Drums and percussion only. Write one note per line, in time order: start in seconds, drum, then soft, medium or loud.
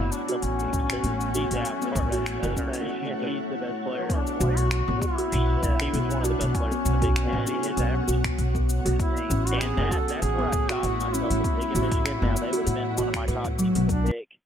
0.12 cabasa medium
0.28 open hi-hat medium
0.28 cabasa soft
0.42 open hi-hat soft
0.42 cabasa soft
0.59 cabasa soft
0.73 kick loud
0.73 cabasa medium
0.90 finger snap medium
0.90 open hi-hat medium
0.90 cabasa soft
1.04 open hi-hat soft
1.04 cabasa soft
1.21 cabasa soft
1.35 cabasa medium
1.51 open hi-hat medium
1.51 cabasa soft
1.65 open hi-hat soft
1.65 cabasa soft
1.82 cabasa soft
1.95 kick medium
1.95 cabasa medium
2.12 open hi-hat medium
2.12 cabasa soft
2.26 finger snap medium
2.26 open hi-hat soft
2.26 cabasa soft
2.43 cabasa soft
2.57 kick medium
2.57 cabasa medium
2.73 open hi-hat medium
2.73 cabasa soft
4.10 kick loud
4.10 open hi-hat soft
4.10 cabasa soft
4.27 cabasa soft
4.41 cabasa medium
4.57 open hi-hat medium
4.57 cabasa soft
4.71 finger snap medium
4.71 open hi-hat soft
4.71 cabasa soft
5.02 kick loud
5.02 cabasa medium
5.18 open hi-hat medium
5.18 cabasa soft
5.32 open hi-hat soft
5.32 cabasa soft
5.63 kick loud
5.63 cabasa medium
5.80 finger snap medium
5.80 open hi-hat medium
5.80 cabasa soft
5.94 open hi-hat soft
5.94 cabasa soft
6.11 cabasa soft
6.25 cabasa medium
6.41 open hi-hat medium
6.41 cabasa soft
6.55 kick loud
6.55 open hi-hat soft
6.55 cabasa soft
6.72 cabasa soft
6.86 cabasa medium
7.02 kick loud
7.02 open hi-hat medium
7.02 cabasa soft
7.16 finger snap medium
7.16 open hi-hat soft
7.16 cabasa soft
7.47 cabasa medium
7.63 open hi-hat medium
7.63 cabasa soft
7.77 open hi-hat soft
7.77 cabasa soft
8.08 cabasa medium
8.24 finger snap medium
8.24 kick loud
8.24 open hi-hat medium
8.24 cabasa soft
8.38 open hi-hat soft
8.38 cabasa soft
8.55 kick medium
8.55 cabasa soft
8.69 cabasa medium
8.86 open hi-hat medium
8.86 cabasa soft
8.99 kick loud
8.99 open hi-hat soft
8.99 cabasa soft
9.17 cabasa soft
9.31 cabasa medium
9.47 open hi-hat medium
9.47 cabasa soft
9.61 finger snap medium
9.61 open hi-hat soft
9.61 cabasa soft
9.91 kick loud
9.91 cabasa medium
10.08 open hi-hat medium
10.08 cabasa soft
10.22 open hi-hat soft
10.22 cabasa soft
10.52 kick loud
10.52 cabasa medium
10.69 finger snap medium
10.69 open hi-hat medium
10.69 cabasa soft
10.83 open hi-hat soft
10.83 cabasa soft
11.00 cabasa soft
11.14 cabasa medium
11.31 open hi-hat medium
11.31 cabasa soft
11.44 kick loud
11.44 open hi-hat soft
11.44 cabasa soft
11.61 cabasa soft
11.75 cabasa medium
11.92 kick loud
11.92 open hi-hat medium
11.92 cabasa soft
12.06 finger snap medium
12.06 open hi-hat soft
12.06 cabasa soft
12.37 cabasa medium
12.53 open hi-hat medium
12.53 cabasa soft
12.67 open hi-hat soft
12.67 cabasa soft
12.98 cabasa medium
13.14 finger snap medium
13.14 kick loud
13.14 open hi-hat medium
13.14 cabasa soft
13.28 open hi-hat soft
13.28 cabasa soft
13.45 kick medium
13.45 cabasa soft
13.59 cabasa medium
13.75 open hi-hat medium
13.75 cabasa soft
13.89 kick loud
13.89 open hi-hat soft
13.89 cabasa soft
14.06 cabasa soft